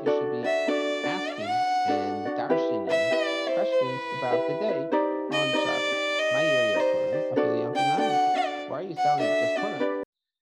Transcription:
0.06 D4 F#4 A4 D5
0.43 D4 F#4 D5 E5
0.67 D4 F#4 A4 D5
1.04 D4 F#4 D5
1.32 F#5
1.88 D4 F#4 A4 D5
2.25 D4 F#4 D5
2.50 E4 G4 B4 E5
2.87 E4 B4 E5
3.11 E4 G4 B4 D5 E5
3.47 E4 C5 E5
3.72 C5
3.83 B4
4.30 E4 G4 B4 E5
4.68 E4 B4 E5
4.92 D#4 G4 C5 D5
5.30 D#4 G4 D#5
5.53 D#4 G4 C5 D5
5.92 D#4 G4
6.19 D#5
6.74 D#4 G4 C5 D5
6.79 C5
7.12 D#4 G4 D5
7.36 D4 F#4 A4 D5
7.73 D4 D5 G5
7.97 D4 F#4 A4 D5 F#5
8.34 D4 F#4 D5
8.97 F#5
9.19 D4 F#4 A4 D5 E5
9.55 D4 F#4 D5
9.80 D4 G4 B4 D5

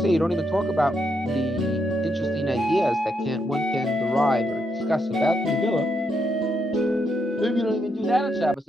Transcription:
Already playing: F#2 A3 D4 F#4 C#5
0.31 D5
0.60 F#2 A3 D4 F#4 D5
0.93 F#2 A3 D4 F#4 C#5 F#5
1.25 F#2 A3 D4 F#4 B4 D5
1.57 F#2 A3 D4 F#4 C#5
1.90 F#2 A3 D4 F#4 C#5
2.22 F#2 A3 D4 F#4 A4
2.54 A3 E4 F#4 C#5 G#5
3.19 A3 E4 F#4 A4
3.51 A3 E4 F#4 A4 F#5
3.83 A3 E4 F#4 C#5 E5
4.16 A3 E4 F#4 B4
4.48 A3 E4 F#4 D#5
4.80 A3 E4 F#4 E5
5.12 A3 E4 F#4 C#5 F#5
5.44 G#3 B3 D#4 E4 B4 E5
5.77 G#3 B3 D#4 E4 B4
6.09 G#3 B3 D#4 E4 C#5 D#5
6.41 G#3 B3 D#4 E4 B4
6.73 G#3 B3 D#4 E4 G#4 B4
7.05 G#3 B3 D#4 E4 F#4 B4
7.38 G#3 B3 D#4 E4 B4
7.70 G#3 B3 D#4 E4 F#4
8.03 G#3 C#4 F#4 C#5
8.35 G#3 C#4 F#4

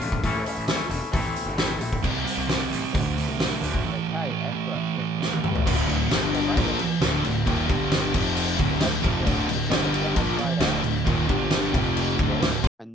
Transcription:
Already playing: A2
0.00 A#1 D3 A3 F4, open hi-hat
0.12 kick
0.22 A1 A2 E3 A3 C#4 E4 A4, kick, open hi-hat
0.45 A3 C#4 E4 A4, open hi-hat
0.58 A1
0.68 A3 C#4 E4 A4, snare, open hi-hat
0.89 E1 A3 C#4 E4 A4, open hi-hat
1.11 A1 A2 E3 A3 C4 E4 A4, kick, open hi-hat
1.36 open hi-hat
1.46 G1
1.56 A3 C4 E4 A4, snare, open hi-hat
1.78 A#1 A3 C4 E4 A4, open hi-hat
1.93 kick
2.02 C2 C3 G3 C4, kick, crash
2.24 C3 G3 C4, open hi-hat
2.38 C2
2.47 C3 G3 C4, snare, open hi-hat
2.70 A1 C3 G3 C4, open hi-hat
2.93 D2 A2 D3, kick, open hi-hat
3.16 D2 A2 D3, open hi-hat
3.29 C2
3.37 D2 A2 D3, snare, open hi-hat
3.61 D2 A2 D3, open hi-hat
3.74 kick
3.84 A2 E3 A3
4.07 A2 E3 A3
4.29 A2 E3 A3
4.53 A2 E3 A3
4.74 A2 E3 A3
4.97 A2 E3 A3
5.19 A2 E3 A3, snare
5.33 high tom
5.43 A2 E3 A3, mid tom
5.55 floor tom
5.66 D1 D2 A2 D3, kick, crash
5.88 D1 D2 A2, crash
6.10 G1 G2 D3 G3, snare, crash
6.34 crash
6.56 A#1 A#2 F3 A#3, kick, crash
6.78 muted distorted electric guitar stroke, muted picked electric bass stroke, crash
7.00 D1 D2 A2 D3, snare, crash
7.24 D1 D2 A2, crash
7.46 D#1 D#2 A#2 D#3, kick, crash
7.69 G1 G2 D3 G3, kick, crash
7.92 snare, crash
8.14 F1 F2 C3 F3, kick, crash
8.37 crash
8.58 D1 D2 A2 D3, kick, crash
8.81 D1 D2 A2, snare, crash
9.02 F1 F2 C3 F3, kick, crash
9.24 D1 D2 A2 D3, kick, crash
9.49 D1 D2 A2, crash
9.70 G1 G2 D3 G3, snare, crash
9.94 crash
10.15 A#1 A#2 F3 A#3, kick, crash
10.38 muted picked electric bass stroke, muted distorted electric guitar stroke, crash
10.59 D1 D2 A2 D3, snare, crash
10.82 D1 D2 A2, crash
11.05 D#1 D#2 A#2 D#3, kick, crash
11.28 G1 G2 D3 G3, kick, crash
11.51 snare, crash
11.74 F1 F2 C3 F3, kick, crash
11.97 crash
12.18 D1 D2 A2 D3, kick, crash
12.40 D1 D2 A2, snare, crash
12.63 F1 F2 C3 F3, kick, crash

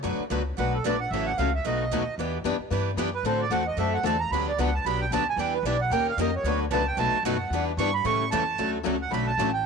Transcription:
0.03 F#2 D3 F#3 A3 B3 D4 F#4 B4
0.19 muted upright bass stroke
0.30 C#2 D3 F#3 A3 B3 D4 F#4 B4
0.57 B1 D3 F#3 A3 B3 D4 F#4 B4 F#5
0.74 A4
0.84 A#1 D3 F#3 A3 B3 D4 F#4 B4 D5
1.00 F#5
1.10 A1 C#3 E3 F#3 A3 C#4 E4 F#4 A4 E5
1.27 F#5
1.38 C#2 C#3 E3 F#3 A3 C#4 E4 F#4 A4 F5
1.55 E5
1.65 B1 B2 F#3 A3 D#4 F#4 B4 D#5
1.91 D#2 B2 F#3 A3 D#4 F#4 B4
2.18 E2 E3 B3 D4 G4 B4
2.44 F#2 E3 B3 D4 G4 B4
2.59 muted upright bass stroke
2.71 G2 E3 B3 D4 G4 B4
2.97 F#2 E3 B3 D4 G4 B4
3.14 B4
3.23 A2 D3 A3 C4 F#4 A4 C5
3.42 D5
3.50 E2 D3 A3 C4 F#4 A4 F#5
3.67 D#5
3.77 F#2 D3 A3 C4 F#4 A4 E5
3.94 F#5
4.03 E2 D3 A3 C4 F#4 A4 A5
4.20 A#5
4.31 D2 D3 F#3 B3 D4 G4 B5
4.49 D5
4.58 C#2 D3 F#3 B3 D4 G4 F#5
4.74 A5
4.85 B1 D3 F#3 B3 D4 G4 B5
5.01 G5
5.11 D2 D3 F#3 B3 D4 G4 A5
5.29 G#5
5.37 E2 E3 G3 B3 D4 E4 G4 B4 G5
5.54 B4
5.63 B1 E3 G3 B3 D4 E4 G4 B4 D5
5.81 F#5
5.90 D#2 D#3 A#3 C#4 G4 A#4 G5
6.09 F5
6.17 F2 D#3 A#3 C#4 G4 A#4 D#5
6.36 C#5
6.43 D2 D3 F#3 A3 B3 D4 F#4 B4
6.71 C#2 D3 F#3 A3 B3 D4 F#4 B4 A5
6.88 G5
6.97 B1 B2 F#3 A3 D#4 F#4 B4 A5
7.23 F#2 B2 F#3 A3 D#4 F#4 F#5
7.27 B4
7.50 E2 E3 G3 B3 D4 E4 G4 B4
7.77 G2 E3 G3 B3 D4 E4 G4 B4 C#6
7.94 B5
8.04 A2 C#3 E3 G3 A3 C#4 E4 G4 A4 C#6
8.31 E2 C#3 E3 G3 A3 C#4 E4 G4 A4 A5
8.58 D2 D3 F#3 A3 C#4 F#4 A4
8.84 C#2 D3 F#3 A3 C#4 F#4 A4
9.02 F#5
9.11 B1 D3 F#3 A3 C#4 F#4 A4 B5
9.27 A5
9.38 A1 D3 F#3 A3 C#4 F#4 A4
9.53 G5

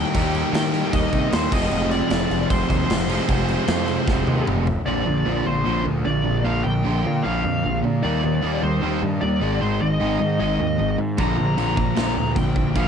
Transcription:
Already playing: D#3 G3 A#3 D#4 G4 G5
0.13 D#2 D#3 G3 A#3 D#4, kick, crash
0.17 G4
0.35 crash
0.53 D#3 G5, snare, crash
0.71 D#3 G3 A#3 D#4, crash
0.93 D#2 D#5, kick, crash
1.11 C3 D#3 A#3 D#4, kick, crash
1.31 D#2 D#3 A#3 D#4 C5, snare, crash
1.51 F1 F2 C3 F3 G#3 C4 G#4 D#5, kick, crash
1.71 F1, crash
1.91 D5, crash
2.10 F1 F2 C3 F3 G#3 C4, snare, crash
2.31 F1, crash
2.49 F1 F2 C3 F3 C5, kick, crash
2.68 D#2 F2 C3 F3, kick, crash
2.90 F1, snare, crash
3.07 F2 C3 F3 G#3 C4, crash
3.12 G#4
3.29 F1, kick, crash
3.48 crash
3.66 F2 C3 F3 G#3 C4, snare, crash
3.88 crash
4.06 F1 F2 C3 F3, kick, snare
4.26 D#2 F2 C3 F3, high tom
4.47 F1, mid tom
4.67 floor tom
4.86 A#1 A#2 D3 F3 A#3 D5
5.05 A#1 A#2 D3
5.25 A#1 A#2 D3 F3
5.45 A#1 A#2 D3 F3 A#3 C5
5.64 A#1 A#2 D3 F3
5.84 D2 A#2 D3
6.04 A#1 A#2 D3 D5
6.24 A#2 D3
6.44 A#1 A#2 D3 F3 A#3 F5
6.64 A#1 A#2 D3 G5
6.83 A#1 A#2 D3 F3
7.03 A#2 D3 F3 A#3
7.23 A#1 A#2 D3 F3 F5
7.43 F2 A#2 D3
7.63 A#1 A#2 D3
7.82 A#2 D3
8.02 D#2 D#3 G3 A#3 D#4 D5
8.22 D#2 D#3 G3
8.41 D#2 D#3 G3 A#3
8.61 D#2 D#3 G3 A#3 D#4 C5
8.80 D#2 D#3 G3 A#3
9.02 G2 D#3 G3
9.21 D#2 D#3 G3 D5
9.40 G#1 G#2 D#3 G#3
9.61 G#1 G#2 D#3 G#3 C5
9.81 G#1 G#2 D#3 D#5
9.99 G#1 G#2 D#3 G#3
10.20 G#2 D#3
10.39 G#1 G#2 D#3 G#3 D#5
10.59 D#2 G#2 D#3
10.78 G#1 G#2 D#3
10.98 G#2 D#3
11.17 A#1 A#2 D3 F3 A#3 A#5, kick, crash
11.38 A#1 A#2 D3
11.58 A#1 A#2 D3 F3, crash
11.76 A#1 A#2 D3 F3 A#3 A#5, kick
11.96 A#1 A#2 D3 F3, snare, crash
12.16 D2 A#2 D3
12.35 A#1 A#2 D3 G5, kick, crash
12.56 A#2 D3, kick
12.74 A#1 A#2 D3 F3 A#3 F5, kick, crash

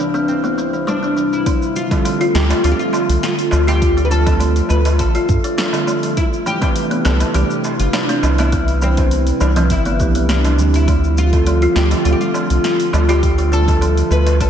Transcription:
Already playing: C2 C3 E3 G3 A3 D4 E4 G4 B4
0.00 cabasa
0.14 C4, cabasa
0.28 C4, cabasa
0.44 B3, cabasa
0.58 C4, cabasa
0.73 E3, cabasa
0.87 G3 D4, cabasa
1.03 B3, cabasa
1.17 E3, cabasa
1.33 E4, cabasa
1.46 D3 F3 A3 F4, kick, open hi-hat, cabasa
1.62 cabasa
1.76 F4, cabasa
1.89 D3 G3 C4 F4, kick, open hi-hat, darbuka tek, cabasa
1.93 A4
2.05 F3, open hi-hat, cabasa
2.21 F4, open hi-hat
2.35 D2 G4, snare, darbuka ka, cabasa
2.50 D4, open hi-hat, darbuka tek, cabasa
2.62 D2 D3 G3 C4 D4 F4 A4, open hi-hat, cabasa
2.72 G4
2.79 F4, cabasa
2.93 F3, darbuka ka, darbuka tek, cabasa
3.09 C2, open hi-hat, cabasa
3.23 F4, snare, open hi-hat, cabasa
3.39 open hi-hat, cabasa
3.51 D2 F3, darbuka tek, cabasa
3.67 F4 G4, open hi-hat, darbuka ka, darbuka tek, cabasa
3.82 kick, open hi-hat, cabasa
3.97 D4, open hi-hat, cabasa
4.05 B4
4.11 D4 A4, cabasa
4.26 D3 G3 C4 F4 A4, kick, open hi-hat, darbuka tek, cabasa
4.40 F3, open hi-hat, cabasa
4.56 open hi-hat, cabasa
4.69 D2 B4, darbuka ka, cabasa
4.85 open hi-hat, darbuka tek, cabasa
4.99 A1 F3 A4, kick, open hi-hat, cabasa
5.15 F4, open hi-hat, darbuka ka, cabasa
5.29 G2, kick, cabasa
5.44 D4, open hi-hat, cabasa
5.58 D4, snare, open hi-hat, cabasa
5.72 D3 G3 C4 F4 A4, open hi-hat, darbuka tek, cabasa
5.87 F3, darbuka ka, cabasa
6.03 open hi-hat, darbuka ka, cabasa
6.17 C3 G3 E4 B4, kick, open hi-hat, cabasa
6.33 cabasa
6.46 E3 G4, cabasa
6.60 E3 A3 C4 D4 G4 B4, kick, open hi-hat, darbuka tek, cabasa
6.76 open hi-hat, cabasa
6.91 B3, open hi-hat
7.05 C2 B3 A4, snare, darbuka ka, cabasa
7.20 open hi-hat, darbuka tek, cabasa
7.33 C2 E3 A3 D4 G4, open hi-hat, cabasa
7.37 B4
7.50 cabasa
7.64 darbuka ka, darbuka tek, cabasa
7.79 G1 F4, open hi-hat, cabasa
7.93 E3 D4, snare, open hi-hat, cabasa
8.09 C4, open hi-hat, cabasa
8.23 C2, darbuka tek, cabasa
8.38 B3 E4, open hi-hat, darbuka ka, darbuka tek, cabasa
8.52 B3, kick, open hi-hat, cabasa
8.68 open hi-hat, cabasa
8.82 E3 C4, cabasa
8.96 E3 A3 D4 G4 B4, kick, open hi-hat, darbuka tek, cabasa
9.11 open hi-hat, cabasa
9.27 open hi-hat, cabasa
9.41 C2 E3 D4, darbuka ka, cabasa
9.56 C4, open hi-hat, darbuka tek, darbuka dum, cabasa
9.70 G1 E4, kick, open hi-hat, cabasa
9.85 B3, open hi-hat, darbuka ka, cabasa
9.99 C2 E3 A3 B3 D4 G4 B4, kick, darbuka dum, cabasa
10.15 B3, open hi-hat, cabasa
10.29 E3 D4, snare, open hi-hat, cabasa
10.45 open hi-hat, darbuka tek, cabasa
10.56 D2 D3 F3 G3 C4 G4, darbuka ka, cabasa
10.73 E4, open hi-hat, darbuka ka, cabasa
10.88 D3 F3 A3 F4, kick, open hi-hat, cabasa
11.04 cabasa
11.18 F4, cabasa
11.30 D3 G3 C4 F4 A4, kick, open hi-hat, darbuka tek, cabasa
11.46 F3, open hi-hat, cabasa
11.62 F4, open hi-hat
11.76 D2 G4, snare, darbuka ka, cabasa
11.91 D4, open hi-hat, darbuka tek, cabasa
12.03 D2 D3 G3 C4 D4 F4, open hi-hat, cabasa
12.07 A4
12.12 G4
12.21 F4, cabasa
12.34 F3, darbuka ka, darbuka tek, cabasa
12.50 C2, open hi-hat, cabasa
12.64 F4, snare, open hi-hat, cabasa
12.80 open hi-hat, cabasa
12.93 D2 F3, darbuka tek, cabasa
13.08 F4 G4, open hi-hat, darbuka ka, darbuka tek, cabasa
13.23 B4, kick, open hi-hat, cabasa
13.38 D4, open hi-hat, cabasa
13.52 D4 A4, cabasa
13.67 D3 G3 C4 F4 A4, kick, open hi-hat, darbuka tek, cabasa
13.81 F3, open hi-hat, cabasa
13.97 open hi-hat, cabasa
14.11 D2 B4, darbuka ka, cabasa
14.26 open hi-hat, darbuka tek, cabasa
14.40 A1 F3 A4, kick, open hi-hat, cabasa

